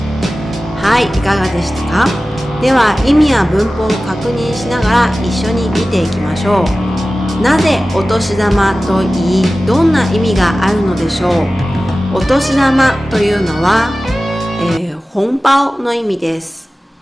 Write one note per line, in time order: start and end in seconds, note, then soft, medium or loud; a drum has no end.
0.00 0.19 D1 medium
0.00 0.23 D2 medium
0.00 4.81 D2 medium
0.00 0.22 A2 medium
0.00 0.21 D3 medium
0.23 1.11 A1 medium
0.23 0.51 D2 medium
0.23 0.52 A2 medium
0.23 0.53 D3 medium
0.23 snare loud
0.23 closed hi-hat medium
0.53 0.84 D2 medium
0.53 0.83 A2 medium
0.53 0.83 D3 medium
0.53 closed hi-hat medium
0.83 1.13 D2 medium
0.83 1.14 A2 medium
0.83 1.14 D3 medium
0.83 closed hi-hat medium
1.13 2.03 D1 medium
1.13 1.45 D2 medium
1.13 1.45 A2 medium
1.13 1.45 D3 medium
1.13 kick loud
1.13 closed hi-hat medium
1.44 1.74 D2 medium
1.44 1.75 A2 medium
1.44 1.75 D3 medium
1.44 closed hi-hat medium
1.75 2.06 D2 medium
1.75 2.06 A2 medium
1.75 2.05 D3 medium
1.75 closed hi-hat medium
2.06 2.95 A1 medium
2.06 2.34 D2 medium
2.06 2.35 A2 medium
2.06 2.36 D3 medium
2.06 snare loud
2.06 closed hi-hat medium
2.35 2.67 D2 medium
2.35 2.67 A2 medium
2.35 2.66 D3 medium
2.35 closed hi-hat medium
2.67 2.95 D2 medium
2.67 2.96 A2 medium
2.67 2.97 D3 medium
2.67 closed hi-hat medium
2.97 3.86 D1 medium
2.97 3.28 D2 medium
2.97 3.28 A2 medium
2.97 3.28 D3 medium
2.97 kick medium
2.97 closed hi-hat medium
3.28 3.58 D2 medium
3.28 3.59 A2 medium
3.28 3.59 D3 medium
3.28 closed hi-hat medium
3.59 3.89 D2 medium
3.59 3.89 A2 medium
3.59 3.88 D3 medium
3.59 closed hi-hat medium
3.89 4.78 A1 medium
3.89 4.19 D2 medium
3.89 4.20 A2 medium
3.89 4.20 D3 medium
3.89 snare loud
3.89 closed hi-hat medium
4.20 4.51 D2 medium
4.20 4.50 A2 medium
4.20 4.50 D3 medium
4.20 closed hi-hat medium
4.51 4.80 D2 medium
4.51 4.81 A2 medium
4.51 4.82 D3 medium
4.51 closed hi-hat medium
4.81 5.70 D1 medium
4.81 12.28 D2 medium
4.81 5.12 B2 medium
4.81 5.13 F#3 medium
4.81 5.12 B3 medium
4.81 kick loud
4.81 closed hi-hat medium
5.13 5.43 B2 medium
5.13 5.43 F#3 medium
5.13 5.44 B3 medium
5.13 closed hi-hat medium
5.44 5.75 B2 medium
5.44 5.75 F#3 medium
5.44 5.74 B3 medium
5.44 closed hi-hat medium
5.74 6.62 F#1 medium
5.74 6.04 B2 medium
5.74 6.05 F#3 medium
5.74 6.05 B3 medium
5.74 snare loud
5.74 closed hi-hat medium
6.05 6.35 B2 medium
6.05 6.34 F#3 medium
6.05 6.34 B3 medium
6.05 closed hi-hat medium
6.36 6.65 B2 medium
6.36 6.65 F#3 medium
6.36 6.66 B3 medium
6.36 closed hi-hat medium
6.66 7.55 D1 medium
6.66 6.97 B2 medium
6.66 6.96 F#3 medium
6.66 6.96 B3 loud
6.66 kick loud
6.66 closed hi-hat medium
6.97 7.26 B2 medium
6.97 7.27 F#3 medium
6.97 7.28 B3 medium
6.97 closed hi-hat medium
7.28 7.59 B2 medium
7.28 7.59 F#3 medium
7.28 7.58 B3 medium
7.28 closed hi-hat medium
7.59 8.47 F#1 medium
7.59 7.90 B2 medium
7.59 7.90 F#3 medium
7.59 7.90 B3 medium
7.59 snare loud
7.59 closed hi-hat medium
7.90 8.21 B2 medium
7.90 8.21 F#3 medium
7.90 8.21 B3 medium
7.90 closed hi-hat medium
8.21 8.50 B2 medium
8.21 8.51 F#3 medium
8.21 8.52 B3 medium
8.21 closed hi-hat medium
8.51 9.40 D1 medium
8.51 8.82 B2 medium
8.51 8.82 F#3 medium
8.51 8.81 B3 medium
8.51 kick loud
8.51 closed hi-hat medium
8.82 9.13 B2 medium
8.82 9.13 F#3 medium
8.82 9.13 B3 medium
8.82 closed hi-hat medium
9.13 9.44 B2 medium
9.13 9.44 F#3 medium
9.13 9.43 B3 medium
9.13 closed hi-hat medium
9.44 10.32 F#1 medium
9.44 9.74 B2 medium
9.44 9.75 F#3 medium
9.44 9.75 B3 medium
9.44 snare loud
9.44 closed hi-hat medium
9.74 10.06 B2 medium
9.74 10.06 F#3 medium
9.74 10.05 B3 medium
9.74 closed hi-hat medium
10.04 10.35 B2 medium
10.04 10.36 F#3 medium
10.04 10.37 B3 medium
10.04 closed hi-hat medium
10.36 11.25 D1 medium
10.36 10.67 B2 medium
10.36 10.67 F#3 medium
10.36 10.66 B3 medium
10.36 kick loud
10.36 closed hi-hat medium
10.67 10.98 B2 medium
10.67 10.99 F#3 medium
10.67 10.98 B3 medium
10.67 closed hi-hat medium
10.97 11.29 B2 medium
10.97 11.29 F#3 medium
10.97 11.29 B3 medium
10.97 closed hi-hat medium
11.29 12.19 F#1 medium
11.29 11.58 B2 medium
11.29 11.59 F#3 medium
11.29 11.59 B3 medium
11.29 snare medium
11.59 11.91 B2 medium
11.59 11.91 F#3 medium
11.59 11.89 B3 medium
11.59 high tom medium
11.75 mid tom medium
11.89 12.22 B2 medium
11.89 12.22 F#3 medium
11.89 12.22 B3 medium
11.89 mid tom medium
12.21 12.80 D1 medium
12.21 12.83 D2 medium
12.21 12.84 A2 medium
12.21 12.86 D3 medium
12.21 12.86 D5 medium
12.21 kick medium
12.21 closed hi-hat medium
12.52 closed hi-hat medium
12.83 13.13 D1 medium
12.83 13.18 D2 medium
12.83 13.16 A2 medium
12.83 12.91 E5 medium
12.83 closed hi-hat medium
12.87 13.14 D3 medium
13.12 14.05 D1 medium
13.12 13.76 D3 medium
13.12 13.72 F#5 medium
13.12 snare loud
13.12 closed hi-hat medium
13.17 14.08 D2 medium
13.17 13.79 A2 medium
13.46 closed hi-hat medium
13.74 14.07 D3 medium
13.74 14.05 D5 medium
13.74 closed hi-hat medium
13.80 14.07 A2 medium
14.05 14.67 A1 medium
14.05 14.69 A2 medium
14.05 14.71 C#5 medium
14.05 kick loud
14.05 closed hi-hat medium
14.10 14.70 E3 medium
14.10 14.72 A3 medium
14.40 closed hi-hat medium
14.69 14.78 A1 medium
14.69 14.78 A2 medium
14.69 14.78 E3 medium
14.69 14.78 F#5 medium
14.69 closed hi-hat medium
14.73 14.78 A3 medium